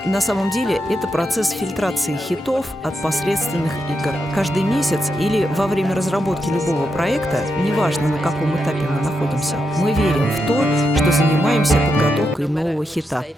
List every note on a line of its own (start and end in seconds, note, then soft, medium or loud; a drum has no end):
0.00 0.38 C4 soft
0.00 0.67 D4 soft
0.00 1.48 G4 medium
0.00 0.13 A4 soft
0.00 0.38 F5 medium
0.13 1.11 A4 soft
0.38 0.86 C4 soft
0.38 0.65 A#5 medium
0.63 3.15 F4 medium
0.63 1.15 A5 medium
0.87 1.87 C4 medium
1.12 1.62 A4 medium
1.12 1.38 G5 medium
1.37 4.17 D4 soft
1.37 1.64 G5 medium
1.62 2.12 A4 soft
1.62 2.64 F5 soft
1.87 2.38 C4 soft
2.12 2.95 A4 medium
2.38 4.92 C4 soft
2.64 3.15 G4 soft
2.89 6.43 D3 medium
2.89 3.40 A#3 medium
2.89 3.42 G5 medium
3.15 3.66 G4 soft
3.40 3.91 A#3 medium
3.40 3.64 F5 medium
3.64 4.66 G4 soft
3.64 3.91 D#5 medium
3.90 4.41 A#3 medium
3.90 4.16 G5 medium
4.15 6.88 D#4 soft
4.15 4.40 F5 medium
4.40 5.42 A#3 medium
4.40 4.67 F5 medium
4.66 5.18 G4 medium
4.66 5.67 D#5 soft
4.92 7.92 C4 soft
5.18 5.68 G4 medium
5.42 5.93 A#3 soft
5.68 6.17 G4 medium
5.93 6.42 A#3 soft
6.18 6.67 G4 medium
6.43 9.92 D3 medium
6.43 6.92 A#3 medium
6.43 6.90 A#4 medium
6.68 7.17 G4 soft
6.92 7.43 A#3 medium
6.92 7.46 C5 medium
7.17 8.19 G4 medium
7.44 7.93 A#3 medium
7.44 7.96 A#4 medium
7.68 10.39 D#4 medium
7.94 8.95 A#3 medium
7.94 8.19 A4 medium
8.19 8.70 G4 medium
8.19 9.42 G4 medium
8.45 10.95 C4 soft
8.70 9.20 G4 medium
8.95 9.45 A#3 medium
9.20 9.71 G4 medium
9.46 10.02 A#3 medium
9.71 12.06 G4 medium
9.71 9.97 D#5 medium
9.96 10.07 D3 medium
9.96 12.34 A3 medium
9.96 10.23 D5 medium
9.96 frame drum medium
10.21 10.43 A2 medium
10.21 10.70 A4 medium
10.21 10.97 F5 medium
10.47 11.93 D4 medium
10.58 10.79 D3 medium
10.71 11.69 A4 medium
10.95 11.38 D3 medium
10.95 11.44 C4 medium
10.95 11.21 G5 medium
10.95 frame drum medium
11.19 12.34 F4 medium
11.19 11.46 F5 medium
11.45 11.56 D3 medium
11.45 12.34 C4 medium
11.45 11.72 G5 medium
11.69 11.80 D3 medium
11.69 12.18 A4 medium
11.69 11.93 F5 medium
11.69 frame drum medium
11.93 12.15 A2 medium
11.93 12.34 D4 medium
11.93 12.17 D5 medium
12.18 12.34 A4 medium
12.18 12.34 C5 medium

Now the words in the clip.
На самом деле это процесс фильтрации хитов от посредственных игр. Каждый месяц или во время разработки любого проекта, неважно на каком этапе мы находимся, мы верим в то, что занимаемся подготовкой нового хита.